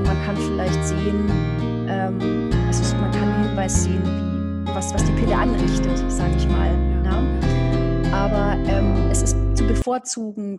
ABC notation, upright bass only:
X:1
M:4/4
L:1/8
Q:1/4=98
K:Fm
V:1 name="Upright bass" clef=bass
E,,4 B,,,4 | B,,,4 F,,4 | F,,,4 C,,4 | =E,,,4 G,,,4 |]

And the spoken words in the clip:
man kann vielleicht sehen, ähm, also man kann einen Hinweis sehen, wie was was die Pille anrichtet, sage ich mal. Ja, ne? ja. Aber ähm, es ist zu bevorzugen,